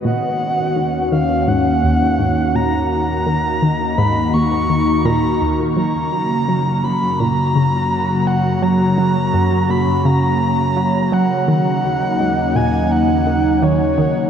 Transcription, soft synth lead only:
X:1
M:4/4
L:1/16
Q:1/4=84
K:Ebm
V:1 name="Soft synth lead"
g6 f2 g6 b2 | b6 c'2 d'4 b3 z | b6 c'2 b6 g2 | b6 c'2 b6 g2 |
g6 a2 g4 d4 |]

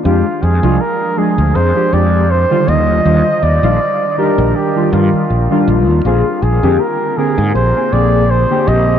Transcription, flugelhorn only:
X:1
M:4/4
L:1/8
Q:"Swing 16ths" 1/4=80
K:Fdor
V:1 name="Flugelhorn"
F A B A c d c e- | e d2 B G F2 z | F A B A c d c e |]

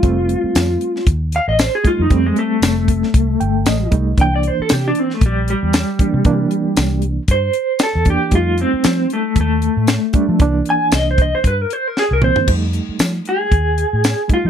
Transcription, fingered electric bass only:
X:1
M:4/4
L:1/16
Q:"Swing 16ths" 1/4=116
K:Fmix
V:1 name="Fingered electric bass" clef=bass
F,,,3 z F,,2 z2 E,,3 A,,,2 z2 F,, | F,,2 z2 F,,,4 C,,2 G,,,2 A,,,2 C,,2 | C,,3 z C,2 z2 B,,,3 =E,,2 z2 C, | C,2 z2 C,,4 G,,2 z3 =E,,2 z |
F,,3 z F,2 z2 E,,3 A,,2 z2 F, | C,,2 z2 C,,4 G,,2 z3 C,,2 z | F,,3 z F,2 z2 E,,3 A,,2 z2 F, |]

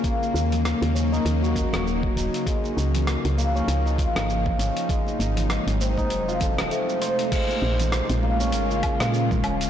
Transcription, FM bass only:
X:1
M:4/4
L:1/16
Q:"Swing 16ths" 1/4=99
K:Bbm
V:1 name="FM bass" clef=bass
z2 E,,3 E,,3 E,,3 E,,,3 E,,, z | z2 D,,3 D,,3 D,,3 A,,,3 A,,, z | z2 A,,,3 A,,,3 F,,,3 E,,, z4 | z2 B,,,3 B,,,3 A,,,3 B,,3 E,,,2 |]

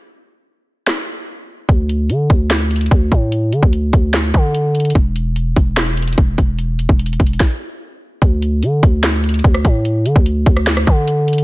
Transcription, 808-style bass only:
X:1
M:4/4
L:1/16
Q:1/4=147
K:Ddor
V:1 name="808-style bass" clef=bass
z16 | D,,4 D,2 D,,6 D,,2 A,,2- | A,,2 D, D,,3 D,,4 D,6 | E,,,6 E,,,6 E,,,2 E,,,2- |
E,,,3 E,,,3 E,,,2 z8 | D,,4 D,2 D,,6 D,,2 A,,2- | A,,2 D, D,,3 D,,4 D,6 |]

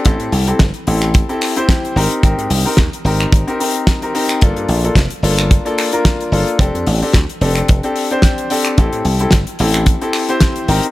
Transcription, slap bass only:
X:1
M:4/4
L:1/16
Q:"Swing 16ths" 1/4=110
K:Aphr
V:1 name="Slap bass" clef=bass
A,,, A,, C,, z G,,, z A,,,3 z4 z _A,,, z | _A,,, _A,, C,, z _E,, z A,,, z A,,, z6 z | G,,, G,, B,,, z F,,, z G,,,3 z4 z G,,, z | F,,, F,, A,,, z D,, z F,,, z F,,, z6 z |
A,,, A,, C,, z G,,, z A,,,3 z4 z _A,,, z |]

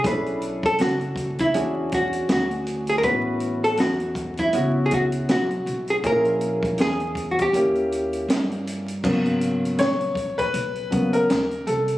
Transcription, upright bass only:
X:1
M:4/4
L:1/8
Q:"Swing 16ths" 1/4=80
K:G#m
V:1 name="Upright bass" clef=bass
B,,,2 F,,,2 E,,2 =D,,2 | =A,,,2 E,,2 C,,2 B,,, B,,, | A,,,2 E,,2 D,,2 =G,,2 | G,,,2 A,,,2 B,,,2 D,, ^B,,, |]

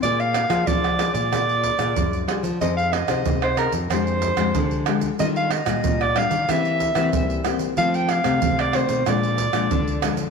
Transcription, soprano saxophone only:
X:1
M:4/4
L:1/16
Q:1/4=93
K:Fdor
V:1 name="Soprano saxophone"
d f3 d3 d6- d z2 | e f e3 c B2 c6 z2 | e f e3 d f2 =e6 z2 | f g f3 d c2 d6 z2 |]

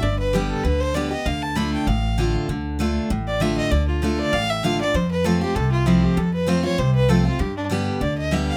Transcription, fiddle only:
X:1
M:4/4
L:1/8
Q:"Swing" 1/4=195
K:Ddor
V:1 name="Fiddle"
d B G A B c d _e | f a b g f3 z | z4 z d e _e | d F A d f e f d |
c B A G A F E G | A B c ^c =c B A F | G D z2 d _e =e f |]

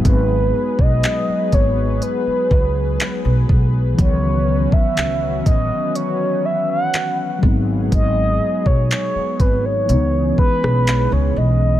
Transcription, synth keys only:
X:1
M:4/4
L:1/8
Q:1/4=61
K:C#m
V:1 name="Synth keys" clef=bass
[F,G,B,D]6- [F,G,B,D] z | [D,E,F,B,]6- [D,E,F,B,] [F,G,B,D]- | [F,G,B,D]4 [E,G,B,D]4 |]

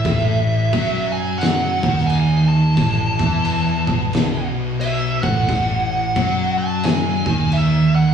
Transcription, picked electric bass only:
X:1
M:4/4
L:1/8
Q:"Swing" 1/4=88
K:Alyd
V:1 name="Picked electric bass" clef=bass
A,,,2 F,,3 D,,3 | A,,, E,,2 B,,,4 A,,, | A,,,2 F,,3 D,,3 |]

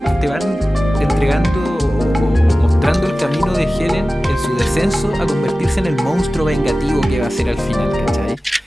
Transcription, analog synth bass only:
X:1
M:4/4
L:1/16
Q:"Swing 16ths" 1/4=86
K:Eblyd
V:1 name="Analog synth bass" clef=bass
_A,,, z2 A,,,3 A,,,3 z A,,,3 E,,3 | E,,, z2 E,,,3 E,,,3 z E,,,3 E,,, z2 | E,,, z2 E,,,3 E,,,3 z E,,,3 E,,, z2 |]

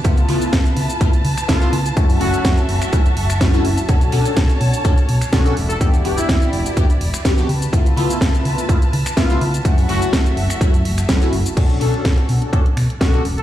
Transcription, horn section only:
X:1
M:4/4
L:1/16
Q:"Swing 16ths" 1/4=125
K:Bm
V:1 name="Horn section"
z12 ^E2 z2 | z2 F3 z8 z3 | z12 F2 z A | A z2 E4 z8 z |
z12 ^E2 z2 | z2 F3 z8 z3 | z12 F2 z A |]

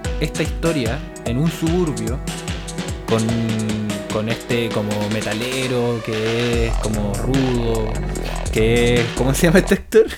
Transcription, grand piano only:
X:1
M:4/4
L:1/8
Q:1/4=148
K:Em
V:1 name="Grand piano"
[B,B]3 [^D^d]3 [Ee]2- | [Ee]8 | [Ee]3 [^D^d]3 [B,B]2- | [B,B]8 |
z8 | z8 |]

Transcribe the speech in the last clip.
esta historia en un suburbio con, con este como metalero que es como rudo, que es... ¿Cómo se llama este actor?